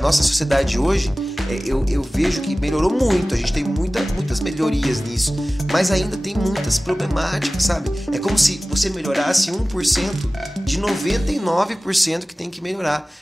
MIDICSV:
0, 0, Header, 1, 4, 480
1, 0, Start_track
1, 0, Tempo, 431655
1, 823, Time_signature, 4, 2, 24, 8
1, 14390, End_track
2, 0, Start_track
2, 0, Title_t, "Synth arpeggio sound"
2, 0, Program_c, 0, 84
2, 102, Note_on_c, 0, 50, 78
2, 208, Note_off_c, 0, 50, 0
2, 223, Note_on_c, 0, 62, 72
2, 329, Note_off_c, 0, 62, 0
2, 462, Note_on_c, 0, 50, 79
2, 526, Note_off_c, 0, 50, 0
2, 702, Note_on_c, 0, 54, 78
2, 809, Note_off_c, 0, 54, 0
2, 822, Note_on_c, 0, 55, 82
2, 928, Note_off_c, 0, 55, 0
2, 1061, Note_on_c, 0, 67, 77
2, 1126, Note_off_c, 0, 67, 0
2, 1303, Note_on_c, 0, 62, 100
2, 1409, Note_off_c, 0, 62, 0
2, 1543, Note_on_c, 0, 55, 76
2, 1649, Note_off_c, 0, 55, 0
2, 1662, Note_on_c, 0, 55, 76
2, 1769, Note_off_c, 0, 55, 0
2, 2023, Note_on_c, 0, 55, 79
2, 2129, Note_off_c, 0, 55, 0
2, 2142, Note_on_c, 0, 67, 74
2, 2249, Note_off_c, 0, 67, 0
2, 2382, Note_on_c, 0, 55, 79
2, 2446, Note_off_c, 0, 55, 0
2, 2622, Note_on_c, 0, 61, 81
2, 2728, Note_off_c, 0, 61, 0
2, 2744, Note_on_c, 0, 55, 85
2, 2849, Note_off_c, 0, 55, 0
2, 2983, Note_on_c, 0, 67, 81
2, 3047, Note_off_c, 0, 67, 0
2, 3222, Note_on_c, 0, 62, 106
2, 3329, Note_off_c, 0, 62, 0
2, 3464, Note_on_c, 0, 55, 78
2, 3569, Note_off_c, 0, 55, 0
2, 3583, Note_on_c, 0, 55, 75
2, 3689, Note_off_c, 0, 55, 0
2, 4063, Note_on_c, 0, 55, 73
2, 4169, Note_off_c, 0, 55, 0
2, 4304, Note_on_c, 0, 54, 78
2, 4410, Note_off_c, 0, 54, 0
2, 4423, Note_on_c, 0, 55, 97
2, 4537, Note_off_c, 0, 55, 0
2, 4663, Note_on_c, 0, 50, 82
2, 4769, Note_off_c, 0, 50, 0
2, 4904, Note_on_c, 0, 62, 79
2, 4967, Note_off_c, 0, 62, 0
2, 5143, Note_on_c, 0, 57, 105
2, 5249, Note_off_c, 0, 57, 0
2, 5383, Note_on_c, 0, 50, 81
2, 5489, Note_off_c, 0, 50, 0
2, 5504, Note_on_c, 0, 45, 77
2, 5609, Note_off_c, 0, 45, 0
2, 5862, Note_on_c, 0, 50, 81
2, 5969, Note_off_c, 0, 50, 0
2, 5982, Note_on_c, 0, 62, 76
2, 6089, Note_off_c, 0, 62, 0
2, 6223, Note_on_c, 0, 50, 78
2, 6287, Note_off_c, 0, 50, 0
2, 6463, Note_on_c, 0, 54, 80
2, 6569, Note_off_c, 0, 54, 0
2, 6582, Note_on_c, 0, 50, 83
2, 6688, Note_off_c, 0, 50, 0
2, 6822, Note_on_c, 0, 62, 79
2, 6886, Note_off_c, 0, 62, 0
2, 7063, Note_on_c, 0, 57, 99
2, 7169, Note_off_c, 0, 57, 0
2, 7303, Note_on_c, 0, 50, 80
2, 7409, Note_off_c, 0, 50, 0
2, 7421, Note_on_c, 0, 45, 75
2, 7528, Note_off_c, 0, 45, 0
2, 7782, Note_on_c, 0, 50, 78
2, 7888, Note_off_c, 0, 50, 0
2, 7902, Note_on_c, 0, 62, 81
2, 8009, Note_off_c, 0, 62, 0
2, 8143, Note_on_c, 0, 50, 79
2, 8207, Note_off_c, 0, 50, 0
2, 8383, Note_on_c, 0, 54, 79
2, 8489, Note_off_c, 0, 54, 0
2, 8503, Note_on_c, 0, 55, 84
2, 8609, Note_off_c, 0, 55, 0
2, 8743, Note_on_c, 0, 67, 76
2, 8807, Note_off_c, 0, 67, 0
2, 8983, Note_on_c, 0, 62, 102
2, 9089, Note_off_c, 0, 62, 0
2, 9223, Note_on_c, 0, 55, 80
2, 9329, Note_off_c, 0, 55, 0
2, 9342, Note_on_c, 0, 50, 80
2, 9449, Note_off_c, 0, 50, 0
2, 9701, Note_on_c, 0, 55, 80
2, 9808, Note_off_c, 0, 55, 0
2, 9823, Note_on_c, 0, 67, 82
2, 9929, Note_off_c, 0, 67, 0
2, 10063, Note_on_c, 0, 55, 78
2, 10127, Note_off_c, 0, 55, 0
2, 10303, Note_on_c, 0, 61, 78
2, 10409, Note_off_c, 0, 61, 0
2, 10423, Note_on_c, 0, 55, 85
2, 10529, Note_off_c, 0, 55, 0
2, 10663, Note_on_c, 0, 67, 81
2, 10727, Note_off_c, 0, 67, 0
2, 10904, Note_on_c, 0, 62, 97
2, 11010, Note_off_c, 0, 62, 0
2, 11144, Note_on_c, 0, 55, 78
2, 11249, Note_off_c, 0, 55, 0
2, 11264, Note_on_c, 0, 50, 76
2, 11370, Note_off_c, 0, 50, 0
2, 11743, Note_on_c, 0, 55, 80
2, 11857, Note_off_c, 0, 55, 0
2, 11863, Note_on_c, 0, 61, 82
2, 11969, Note_off_c, 0, 61, 0
2, 11983, Note_on_c, 0, 67, 79
2, 12089, Note_off_c, 0, 67, 0
2, 12223, Note_on_c, 0, 62, 82
2, 12337, Note_off_c, 0, 62, 0
2, 12343, Note_on_c, 0, 55, 93
2, 12566, Note_off_c, 0, 55, 0
2, 14390, End_track
3, 0, Start_track
3, 0, Title_t, "Analog synth bass"
3, 0, Program_c, 1, 38
3, 0, Note_on_c, 1, 33, 105
3, 135, Note_off_c, 1, 33, 0
3, 223, Note_on_c, 1, 38, 93
3, 299, Note_off_c, 1, 38, 0
3, 582, Note_on_c, 1, 33, 79
3, 658, Note_off_c, 1, 33, 0
3, 701, Note_on_c, 1, 38, 97
3, 778, Note_off_c, 1, 38, 0
3, 821, Note_on_c, 1, 31, 101
3, 1111, Note_off_c, 1, 31, 0
3, 1182, Note_on_c, 1, 31, 101
3, 1258, Note_off_c, 1, 31, 0
3, 1901, Note_on_c, 1, 26, 104
3, 2022, Note_on_c, 1, 31, 100
3, 2039, Note_off_c, 1, 26, 0
3, 2142, Note_on_c, 1, 35, 92
3, 2159, Note_off_c, 1, 31, 0
3, 2218, Note_off_c, 1, 35, 0
3, 2503, Note_on_c, 1, 26, 103
3, 2579, Note_off_c, 1, 26, 0
3, 3102, Note_on_c, 1, 31, 98
3, 3178, Note_off_c, 1, 31, 0
3, 3703, Note_on_c, 1, 26, 99
3, 3779, Note_off_c, 1, 26, 0
3, 3824, Note_on_c, 1, 26, 104
3, 3975, Note_off_c, 1, 26, 0
3, 4544, Note_on_c, 1, 26, 101
3, 4619, Note_off_c, 1, 26, 0
3, 12344, Note_on_c, 1, 31, 99
3, 12567, Note_off_c, 1, 31, 0
3, 14390, End_track
4, 0, Start_track
4, 0, Title_t, "Drums"
4, 103, Note_on_c, 9, 37, 55
4, 103, Note_on_c, 9, 42, 97
4, 214, Note_off_c, 9, 37, 0
4, 214, Note_off_c, 9, 42, 0
4, 222, Note_on_c, 9, 36, 117
4, 223, Note_on_c, 9, 42, 57
4, 334, Note_off_c, 9, 36, 0
4, 334, Note_off_c, 9, 42, 0
4, 343, Note_on_c, 9, 42, 58
4, 454, Note_off_c, 9, 42, 0
4, 463, Note_on_c, 9, 42, 27
4, 575, Note_off_c, 9, 42, 0
4, 583, Note_on_c, 9, 37, 81
4, 583, Note_on_c, 9, 40, 126
4, 583, Note_on_c, 9, 42, 101
4, 643, Note_on_c, 9, 69, 76
4, 694, Note_off_c, 9, 37, 0
4, 694, Note_off_c, 9, 40, 0
4, 694, Note_off_c, 9, 42, 0
4, 702, Note_on_c, 9, 36, 109
4, 702, Note_on_c, 9, 42, 60
4, 754, Note_off_c, 9, 69, 0
4, 813, Note_off_c, 9, 36, 0
4, 813, Note_off_c, 9, 42, 0
4, 823, Note_on_c, 9, 42, 24
4, 853, Note_off_c, 9, 42, 0
4, 853, Note_on_c, 9, 42, 26
4, 884, Note_off_c, 9, 42, 0
4, 884, Note_on_c, 9, 42, 29
4, 913, Note_off_c, 9, 42, 0
4, 913, Note_on_c, 9, 42, 32
4, 944, Note_off_c, 9, 42, 0
4, 944, Note_on_c, 9, 37, 35
4, 944, Note_on_c, 9, 42, 39
4, 974, Note_off_c, 9, 42, 0
4, 974, Note_on_c, 9, 42, 42
4, 1003, Note_off_c, 9, 42, 0
4, 1003, Note_on_c, 9, 42, 44
4, 1023, Note_off_c, 9, 37, 0
4, 1023, Note_on_c, 9, 37, 27
4, 1033, Note_off_c, 9, 42, 0
4, 1033, Note_on_c, 9, 42, 52
4, 1062, Note_on_c, 9, 36, 116
4, 1063, Note_off_c, 9, 42, 0
4, 1063, Note_on_c, 9, 42, 42
4, 1094, Note_off_c, 9, 42, 0
4, 1094, Note_on_c, 9, 42, 56
4, 1104, Note_off_c, 9, 37, 0
4, 1104, Note_on_c, 9, 37, 23
4, 1124, Note_off_c, 9, 42, 0
4, 1124, Note_on_c, 9, 42, 64
4, 1153, Note_off_c, 9, 42, 0
4, 1153, Note_on_c, 9, 42, 77
4, 1173, Note_off_c, 9, 36, 0
4, 1184, Note_off_c, 9, 42, 0
4, 1184, Note_on_c, 9, 42, 56
4, 1215, Note_off_c, 9, 37, 0
4, 1295, Note_off_c, 9, 42, 0
4, 1303, Note_on_c, 9, 42, 57
4, 1414, Note_off_c, 9, 42, 0
4, 1423, Note_on_c, 9, 42, 25
4, 1534, Note_off_c, 9, 42, 0
4, 1542, Note_on_c, 9, 36, 127
4, 1543, Note_on_c, 9, 40, 119
4, 1543, Note_on_c, 9, 42, 93
4, 1653, Note_off_c, 9, 36, 0
4, 1654, Note_off_c, 9, 40, 0
4, 1654, Note_off_c, 9, 42, 0
4, 1663, Note_on_c, 9, 42, 58
4, 1775, Note_off_c, 9, 42, 0
4, 1784, Note_on_c, 9, 42, 53
4, 1843, Note_on_c, 9, 69, 52
4, 1895, Note_off_c, 9, 42, 0
4, 1904, Note_on_c, 9, 42, 27
4, 1954, Note_off_c, 9, 69, 0
4, 2015, Note_off_c, 9, 42, 0
4, 2022, Note_on_c, 9, 36, 110
4, 2083, Note_on_c, 9, 42, 97
4, 2133, Note_off_c, 9, 36, 0
4, 2143, Note_off_c, 9, 42, 0
4, 2143, Note_on_c, 9, 42, 53
4, 2254, Note_off_c, 9, 42, 0
4, 2263, Note_on_c, 9, 42, 56
4, 2375, Note_off_c, 9, 42, 0
4, 2382, Note_on_c, 9, 36, 111
4, 2384, Note_on_c, 9, 37, 35
4, 2384, Note_on_c, 9, 42, 26
4, 2384, Note_on_c, 9, 69, 75
4, 2493, Note_off_c, 9, 36, 0
4, 2495, Note_off_c, 9, 37, 0
4, 2495, Note_off_c, 9, 42, 0
4, 2495, Note_off_c, 9, 69, 0
4, 2504, Note_on_c, 9, 37, 77
4, 2504, Note_on_c, 9, 40, 127
4, 2615, Note_off_c, 9, 37, 0
4, 2615, Note_off_c, 9, 40, 0
4, 2624, Note_on_c, 9, 42, 99
4, 2662, Note_off_c, 9, 42, 0
4, 2662, Note_on_c, 9, 42, 36
4, 2703, Note_off_c, 9, 42, 0
4, 2703, Note_on_c, 9, 42, 47
4, 2743, Note_off_c, 9, 42, 0
4, 2743, Note_on_c, 9, 42, 49
4, 2854, Note_off_c, 9, 42, 0
4, 2862, Note_on_c, 9, 36, 123
4, 2862, Note_on_c, 9, 42, 27
4, 2922, Note_on_c, 9, 37, 37
4, 2973, Note_off_c, 9, 42, 0
4, 2974, Note_off_c, 9, 36, 0
4, 2982, Note_on_c, 9, 42, 91
4, 3034, Note_off_c, 9, 37, 0
4, 3094, Note_off_c, 9, 42, 0
4, 3103, Note_on_c, 9, 42, 54
4, 3214, Note_off_c, 9, 42, 0
4, 3222, Note_on_c, 9, 42, 54
4, 3333, Note_off_c, 9, 42, 0
4, 3343, Note_on_c, 9, 36, 104
4, 3343, Note_on_c, 9, 42, 26
4, 3343, Note_on_c, 9, 69, 56
4, 3383, Note_off_c, 9, 36, 0
4, 3383, Note_on_c, 9, 36, 88
4, 3423, Note_off_c, 9, 36, 0
4, 3423, Note_on_c, 9, 36, 70
4, 3454, Note_off_c, 9, 42, 0
4, 3454, Note_off_c, 9, 69, 0
4, 3463, Note_on_c, 9, 40, 112
4, 3463, Note_on_c, 9, 42, 82
4, 3503, Note_off_c, 9, 36, 0
4, 3503, Note_on_c, 9, 36, 47
4, 3543, Note_off_c, 9, 36, 0
4, 3543, Note_on_c, 9, 36, 38
4, 3575, Note_off_c, 9, 40, 0
4, 3575, Note_off_c, 9, 42, 0
4, 3583, Note_on_c, 9, 42, 55
4, 3654, Note_off_c, 9, 36, 0
4, 3695, Note_off_c, 9, 42, 0
4, 3703, Note_on_c, 9, 36, 108
4, 3703, Note_on_c, 9, 42, 50
4, 3814, Note_off_c, 9, 36, 0
4, 3815, Note_off_c, 9, 42, 0
4, 3824, Note_on_c, 9, 37, 75
4, 3936, Note_off_c, 9, 37, 0
4, 3944, Note_on_c, 9, 37, 50
4, 3944, Note_on_c, 9, 42, 94
4, 4055, Note_off_c, 9, 37, 0
4, 4055, Note_off_c, 9, 42, 0
4, 4064, Note_on_c, 9, 42, 51
4, 4175, Note_off_c, 9, 42, 0
4, 4183, Note_on_c, 9, 36, 127
4, 4183, Note_on_c, 9, 42, 56
4, 4294, Note_off_c, 9, 36, 0
4, 4295, Note_off_c, 9, 42, 0
4, 4303, Note_on_c, 9, 42, 26
4, 4415, Note_off_c, 9, 42, 0
4, 4423, Note_on_c, 9, 37, 77
4, 4423, Note_on_c, 9, 40, 127
4, 4423, Note_on_c, 9, 42, 92
4, 4534, Note_off_c, 9, 37, 0
4, 4534, Note_off_c, 9, 40, 0
4, 4534, Note_off_c, 9, 42, 0
4, 4543, Note_on_c, 9, 42, 58
4, 4543, Note_on_c, 9, 69, 83
4, 4655, Note_off_c, 9, 42, 0
4, 4655, Note_off_c, 9, 69, 0
4, 4663, Note_on_c, 9, 42, 49
4, 4774, Note_off_c, 9, 42, 0
4, 4783, Note_on_c, 9, 36, 104
4, 4784, Note_on_c, 9, 37, 35
4, 4784, Note_on_c, 9, 42, 27
4, 4894, Note_off_c, 9, 36, 0
4, 4896, Note_off_c, 9, 37, 0
4, 4896, Note_off_c, 9, 42, 0
4, 4905, Note_on_c, 9, 42, 89
4, 5016, Note_off_c, 9, 42, 0
4, 5024, Note_on_c, 9, 42, 48
4, 5085, Note_off_c, 9, 42, 0
4, 5085, Note_on_c, 9, 42, 41
4, 5144, Note_off_c, 9, 42, 0
4, 5144, Note_on_c, 9, 42, 48
4, 5204, Note_off_c, 9, 42, 0
4, 5204, Note_on_c, 9, 42, 28
4, 5263, Note_on_c, 9, 36, 125
4, 5264, Note_off_c, 9, 42, 0
4, 5264, Note_on_c, 9, 42, 25
4, 5374, Note_off_c, 9, 36, 0
4, 5376, Note_off_c, 9, 42, 0
4, 5384, Note_on_c, 9, 40, 111
4, 5384, Note_on_c, 9, 42, 84
4, 5495, Note_off_c, 9, 40, 0
4, 5495, Note_off_c, 9, 42, 0
4, 5504, Note_on_c, 9, 42, 53
4, 5615, Note_off_c, 9, 42, 0
4, 5624, Note_on_c, 9, 42, 49
4, 5735, Note_off_c, 9, 42, 0
4, 5743, Note_on_c, 9, 36, 107
4, 5744, Note_on_c, 9, 42, 26
4, 5744, Note_on_c, 9, 69, 65
4, 5854, Note_off_c, 9, 36, 0
4, 5855, Note_off_c, 9, 42, 0
4, 5855, Note_off_c, 9, 69, 0
4, 5863, Note_on_c, 9, 42, 94
4, 5975, Note_off_c, 9, 42, 0
4, 5983, Note_on_c, 9, 42, 50
4, 6094, Note_off_c, 9, 42, 0
4, 6103, Note_on_c, 9, 36, 111
4, 6104, Note_on_c, 9, 42, 52
4, 6214, Note_off_c, 9, 36, 0
4, 6215, Note_off_c, 9, 42, 0
4, 6224, Note_on_c, 9, 37, 37
4, 6224, Note_on_c, 9, 42, 24
4, 6224, Note_on_c, 9, 69, 85
4, 6335, Note_off_c, 9, 37, 0
4, 6335, Note_off_c, 9, 42, 0
4, 6335, Note_off_c, 9, 69, 0
4, 6343, Note_on_c, 9, 37, 75
4, 6343, Note_on_c, 9, 40, 123
4, 6343, Note_on_c, 9, 42, 85
4, 6455, Note_off_c, 9, 37, 0
4, 6455, Note_off_c, 9, 40, 0
4, 6455, Note_off_c, 9, 42, 0
4, 6464, Note_on_c, 9, 42, 53
4, 6575, Note_off_c, 9, 42, 0
4, 6583, Note_on_c, 9, 36, 118
4, 6583, Note_on_c, 9, 42, 49
4, 6694, Note_off_c, 9, 36, 0
4, 6694, Note_off_c, 9, 42, 0
4, 6703, Note_on_c, 9, 37, 38
4, 6703, Note_on_c, 9, 42, 26
4, 6814, Note_off_c, 9, 37, 0
4, 6814, Note_off_c, 9, 42, 0
4, 6823, Note_on_c, 9, 42, 86
4, 6934, Note_off_c, 9, 42, 0
4, 6943, Note_on_c, 9, 42, 47
4, 7004, Note_off_c, 9, 42, 0
4, 7004, Note_on_c, 9, 42, 42
4, 7063, Note_off_c, 9, 42, 0
4, 7063, Note_on_c, 9, 36, 97
4, 7063, Note_on_c, 9, 42, 31
4, 7123, Note_off_c, 9, 42, 0
4, 7123, Note_on_c, 9, 42, 27
4, 7174, Note_off_c, 9, 36, 0
4, 7183, Note_off_c, 9, 42, 0
4, 7183, Note_on_c, 9, 42, 24
4, 7183, Note_on_c, 9, 69, 61
4, 7294, Note_off_c, 9, 42, 0
4, 7294, Note_off_c, 9, 69, 0
4, 7302, Note_on_c, 9, 40, 106
4, 7302, Note_on_c, 9, 42, 82
4, 7414, Note_off_c, 9, 40, 0
4, 7414, Note_off_c, 9, 42, 0
4, 7423, Note_on_c, 9, 36, 104
4, 7423, Note_on_c, 9, 42, 53
4, 7534, Note_off_c, 9, 36, 0
4, 7534, Note_off_c, 9, 42, 0
4, 7543, Note_on_c, 9, 42, 49
4, 7654, Note_off_c, 9, 42, 0
4, 7663, Note_on_c, 9, 37, 83
4, 7774, Note_off_c, 9, 37, 0
4, 7783, Note_on_c, 9, 37, 54
4, 7783, Note_on_c, 9, 42, 88
4, 7894, Note_off_c, 9, 37, 0
4, 7894, Note_off_c, 9, 42, 0
4, 7903, Note_on_c, 9, 36, 121
4, 7903, Note_on_c, 9, 42, 49
4, 8014, Note_off_c, 9, 36, 0
4, 8015, Note_off_c, 9, 42, 0
4, 8024, Note_on_c, 9, 42, 50
4, 8135, Note_off_c, 9, 42, 0
4, 8263, Note_on_c, 9, 40, 118
4, 8374, Note_off_c, 9, 40, 0
4, 8383, Note_on_c, 9, 36, 45
4, 8383, Note_on_c, 9, 42, 93
4, 8383, Note_on_c, 9, 69, 85
4, 8424, Note_off_c, 9, 36, 0
4, 8424, Note_on_c, 9, 36, 54
4, 8463, Note_off_c, 9, 36, 0
4, 8463, Note_on_c, 9, 36, 65
4, 8494, Note_off_c, 9, 42, 0
4, 8494, Note_off_c, 9, 69, 0
4, 8503, Note_off_c, 9, 36, 0
4, 8503, Note_on_c, 9, 36, 74
4, 8504, Note_on_c, 9, 42, 52
4, 8543, Note_off_c, 9, 36, 0
4, 8543, Note_on_c, 9, 36, 83
4, 8583, Note_off_c, 9, 36, 0
4, 8583, Note_on_c, 9, 36, 95
4, 8615, Note_off_c, 9, 42, 0
4, 8624, Note_on_c, 9, 37, 39
4, 8624, Note_on_c, 9, 42, 27
4, 8694, Note_off_c, 9, 36, 0
4, 8735, Note_off_c, 9, 37, 0
4, 8735, Note_off_c, 9, 42, 0
4, 8744, Note_on_c, 9, 36, 102
4, 8744, Note_on_c, 9, 42, 91
4, 8855, Note_off_c, 9, 36, 0
4, 8856, Note_off_c, 9, 42, 0
4, 8864, Note_on_c, 9, 42, 54
4, 8975, Note_off_c, 9, 42, 0
4, 9044, Note_on_c, 9, 42, 50
4, 9104, Note_off_c, 9, 42, 0
4, 9104, Note_on_c, 9, 42, 11
4, 9135, Note_off_c, 9, 42, 0
4, 9135, Note_on_c, 9, 42, 15
4, 9164, Note_off_c, 9, 42, 0
4, 9164, Note_on_c, 9, 42, 18
4, 9195, Note_off_c, 9, 42, 0
4, 9195, Note_on_c, 9, 42, 20
4, 9224, Note_off_c, 9, 42, 0
4, 9224, Note_on_c, 9, 36, 116
4, 9224, Note_on_c, 9, 40, 104
4, 9224, Note_on_c, 9, 42, 86
4, 9335, Note_off_c, 9, 36, 0
4, 9335, Note_off_c, 9, 40, 0
4, 9335, Note_off_c, 9, 42, 0
4, 9344, Note_on_c, 9, 42, 53
4, 9455, Note_off_c, 9, 42, 0
4, 9464, Note_on_c, 9, 42, 52
4, 9576, Note_off_c, 9, 42, 0
4, 9585, Note_on_c, 9, 42, 26
4, 9585, Note_on_c, 9, 69, 66
4, 9697, Note_off_c, 9, 42, 0
4, 9697, Note_off_c, 9, 69, 0
4, 9704, Note_on_c, 9, 36, 103
4, 9704, Note_on_c, 9, 42, 86
4, 9735, Note_off_c, 9, 42, 0
4, 9735, Note_on_c, 9, 42, 69
4, 9764, Note_off_c, 9, 42, 0
4, 9764, Note_on_c, 9, 42, 57
4, 9794, Note_off_c, 9, 42, 0
4, 9794, Note_on_c, 9, 42, 47
4, 9815, Note_off_c, 9, 36, 0
4, 9824, Note_off_c, 9, 42, 0
4, 9824, Note_on_c, 9, 42, 52
4, 9884, Note_off_c, 9, 42, 0
4, 9884, Note_on_c, 9, 42, 26
4, 9914, Note_off_c, 9, 42, 0
4, 9914, Note_on_c, 9, 42, 20
4, 9943, Note_off_c, 9, 42, 0
4, 9943, Note_on_c, 9, 42, 56
4, 10055, Note_off_c, 9, 42, 0
4, 10063, Note_on_c, 9, 37, 38
4, 10063, Note_on_c, 9, 42, 25
4, 10063, Note_on_c, 9, 69, 81
4, 10175, Note_off_c, 9, 37, 0
4, 10175, Note_off_c, 9, 42, 0
4, 10175, Note_off_c, 9, 69, 0
4, 10183, Note_on_c, 9, 37, 83
4, 10183, Note_on_c, 9, 40, 113
4, 10183, Note_on_c, 9, 42, 87
4, 10295, Note_off_c, 9, 37, 0
4, 10295, Note_off_c, 9, 40, 0
4, 10295, Note_off_c, 9, 42, 0
4, 10364, Note_on_c, 9, 42, 55
4, 10424, Note_off_c, 9, 42, 0
4, 10424, Note_on_c, 9, 42, 49
4, 10535, Note_off_c, 9, 42, 0
4, 10544, Note_on_c, 9, 37, 41
4, 10544, Note_on_c, 9, 42, 27
4, 10604, Note_off_c, 9, 42, 0
4, 10604, Note_on_c, 9, 42, 94
4, 10655, Note_off_c, 9, 37, 0
4, 10664, Note_on_c, 9, 36, 118
4, 10715, Note_off_c, 9, 42, 0
4, 10775, Note_off_c, 9, 36, 0
4, 10784, Note_on_c, 9, 42, 53
4, 10895, Note_off_c, 9, 42, 0
4, 10904, Note_on_c, 9, 42, 55
4, 11016, Note_off_c, 9, 42, 0
4, 11024, Note_on_c, 9, 36, 105
4, 11024, Note_on_c, 9, 69, 60
4, 11084, Note_on_c, 9, 40, 110
4, 11135, Note_off_c, 9, 36, 0
4, 11135, Note_off_c, 9, 69, 0
4, 11145, Note_on_c, 9, 42, 38
4, 11175, Note_off_c, 9, 42, 0
4, 11175, Note_on_c, 9, 42, 44
4, 11195, Note_off_c, 9, 40, 0
4, 11204, Note_off_c, 9, 42, 0
4, 11204, Note_on_c, 9, 42, 50
4, 11234, Note_off_c, 9, 42, 0
4, 11234, Note_on_c, 9, 42, 53
4, 11264, Note_off_c, 9, 42, 0
4, 11264, Note_on_c, 9, 42, 66
4, 11294, Note_off_c, 9, 42, 0
4, 11294, Note_on_c, 9, 42, 69
4, 11324, Note_off_c, 9, 42, 0
4, 11324, Note_on_c, 9, 42, 81
4, 11354, Note_off_c, 9, 42, 0
4, 11354, Note_on_c, 9, 42, 85
4, 11383, Note_on_c, 9, 36, 105
4, 11465, Note_off_c, 9, 42, 0
4, 11495, Note_off_c, 9, 36, 0
4, 11504, Note_on_c, 9, 37, 37
4, 11504, Note_on_c, 9, 42, 27
4, 11534, Note_off_c, 9, 37, 0
4, 11534, Note_on_c, 9, 37, 49
4, 11565, Note_off_c, 9, 37, 0
4, 11565, Note_on_c, 9, 37, 58
4, 11594, Note_off_c, 9, 37, 0
4, 11594, Note_on_c, 9, 37, 69
4, 11615, Note_off_c, 9, 42, 0
4, 11625, Note_off_c, 9, 37, 0
4, 11625, Note_on_c, 9, 37, 55
4, 11625, Note_on_c, 9, 42, 93
4, 11736, Note_off_c, 9, 37, 0
4, 11736, Note_off_c, 9, 42, 0
4, 11744, Note_on_c, 9, 42, 55
4, 11856, Note_off_c, 9, 42, 0
4, 11863, Note_on_c, 9, 36, 117
4, 11865, Note_on_c, 9, 42, 55
4, 11975, Note_off_c, 9, 36, 0
4, 11976, Note_off_c, 9, 42, 0
4, 11985, Note_on_c, 9, 42, 27
4, 12096, Note_off_c, 9, 42, 0
4, 12105, Note_on_c, 9, 37, 89
4, 12105, Note_on_c, 9, 40, 124
4, 12105, Note_on_c, 9, 69, 66
4, 12216, Note_off_c, 9, 37, 0
4, 12216, Note_off_c, 9, 40, 0
4, 12216, Note_off_c, 9, 69, 0
4, 12225, Note_on_c, 9, 42, 57
4, 12225, Note_on_c, 9, 69, 86
4, 12336, Note_off_c, 9, 42, 0
4, 12336, Note_off_c, 9, 69, 0
4, 12343, Note_on_c, 9, 38, 102
4, 12343, Note_on_c, 9, 49, 86
4, 12455, Note_off_c, 9, 38, 0
4, 12455, Note_off_c, 9, 49, 0
4, 14390, End_track
0, 0, End_of_file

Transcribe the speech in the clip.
nossa sociedade hoje, é, eu, eu vejo que melhorou muito, a gente tem muita, muitas melhorias nisso, mas ainda tem muitas problemáticas, sabe? É como se você melhorasse 1% de 99% que tem que melhorar.